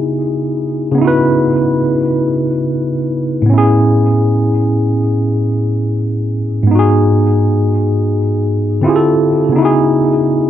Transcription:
Already playing: C#3 B3 D#4 E4 F#4 G#4
0.91 C#3 B3
0.98 D#4 E4
1.05 F#4 B4
3.42 A2
3.46 B3 C#4
3.54 E4
3.58 G#4
6.63 G#2
6.67 B3
6.71 D#4 F#4
6.79 G#4
8.81 D3 C4 E4
8.86 F4 G4 G#4
8.96 A4
9.49 C#3 B3
9.56 D#4 E4
9.62 F#4 G#4

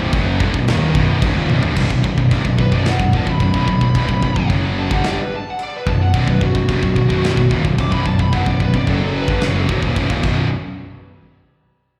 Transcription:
Already playing: C1 C2 G2 C3 B3 F#4 B4
0.13 F#1 F#2 C#3 F#3, kick, crash
0.40 G1 G2 D3, kick
0.54 B0 B1 F#2, kick
0.68 D#1 D#2 A#2 D#3, snare, crash
0.94 B0 B1 F#2 B2, kick
1.22 C1 C2 G2, kick, crash
1.36 D#1 D#2 A#2
1.50 B0 B1 F#2, high tom
1.63 C1 C2 G2, floor tom
1.76 B0 B1 F#2, kick, crash, china
1.90 B0 B1 F#2, kick
2.02 B0 B1 F#2, kick
2.17 B0 B1 F#2, kick
2.31 C1 C2 G2, kick, china
2.45 B0 B1 F#2, kick
2.58 B0 B1 F#2 B4, kick
2.72 B0 B1 F#2 B2 D5, kick
2.85 F#5, snare, china
2.99 B0 B1 F#2, kick
3.13 D#1 D#2 A#2, kick
3.17 A5
3.27 B0 B1 F#2 B5, kick
3.40 B0 B1 F#2 B5, kick, china
3.54 B0 B1 F#2, kick
3.67 B0 B1 F#2, kick
3.81 B0 B1 F#2, kick
3.95 C1 C2 G2, kick, china
4.09 B0 B1 F#2, kick
4.22 B0 B1 F#2, kick
4.35 B0 B1 F#2, kick
4.49 F#1 F#2 C#3 F#3, kick, china
4.79 A5
4.89 G1 G2 D3 G3, kick
4.93 F#5
5.04 snare, china
5.08 D5
5.22 B4
5.36 A5
5.50 F#5
5.59 china
5.63 D5
5.77 B4
5.86 B0 B1 F#2 A5, kick
6.02 F#5
6.13 B0 B1 F#2 D5, kick, china
6.27 B0 B1 F#2 B4, kick
6.41 B0 B1 F#2 F#4, kick
6.54 B0 B1 F#2, kick
6.68 C1 C2 G2, kick, china
6.82 B0 B1 F#2, kick
6.95 B0 B1 F#2, kick
7.09 B0 B1 F#2 B2, kick
7.24 snare, china
7.37 B0 B1 F#2, kick
7.49 D#1 D#2 A#2, kick
7.64 B0 B1 F#2, kick
7.78 B0 B1 F#2 D6, kick, china
7.90 B0 B1 F#2 B5, kick
8.05 B0 B1 F#2 A5, kick
8.19 B0 B1 F#2 B5, kick
8.33 C1 C2 G2 F#5, kick, china
8.46 B0 B1 F#2 D5, kick
8.60 B0 B1 F#2 B4, kick
8.73 B0 B1 F#2 D5, kick
8.87 F#1 F#2 C#3 F#3 A4, kick, china
9.17 B4
9.28 G1 G2 D3, kick
9.41 F#1 F#2 C#3 F#3, snare, china
9.69 B0 B1 F#2, kick
9.82 D#1 D#2 A#2, kick
9.96 B0 B1 F#2, kick, china
10.10 D#1 D#2 A#2, kick
10.23 B0 B1 F#2 B2, kick, crash

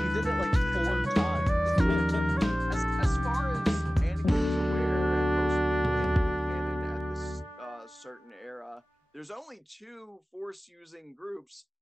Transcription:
Already playing: D2 G3 D4 E4 B4
0.10 shaker
0.22 A4, low conga, shaker
0.42 muted fingered electric bass stroke, shaker
0.53 B1 B4, kick, closed hi-hat, shaker
0.73 shaker
0.84 shaker
1.04 C#5, high conga, shaker
1.15 E2, snare, closed hi-hat, shaker
1.35 high conga, shaker
1.46 D5, kick, low conga, shaker
1.66 shaker
1.76 D#2 F3 C#4 D#4 A#4, kick, closed hi-hat, shaker
1.80 F#4
1.87 G4
1.98 shaker
2.09 A#4, closed hi-hat, shaker
2.29 high conga, shaker
2.37 A#1 C#5, closed hi-hat, shaker
2.42 C5, snare
2.60 shaker
2.72 A4, closed hi-hat, low conga, shaker
2.92 shaker
3.03 C2 G4, kick, closed hi-hat, shaker
3.23 shaker
3.34 shaker
3.55 high conga, shaker
3.65 D#2, snare, closed hi-hat, shaker
3.85 high conga, shaker
3.97 kick, low conga, shaker
4.16 shaker
4.25 F#3 B3 F#4, kick, crash, high conga
4.29 D2 D4 A4
5.85 mid tom
6.04 floor tom
6.16 kick

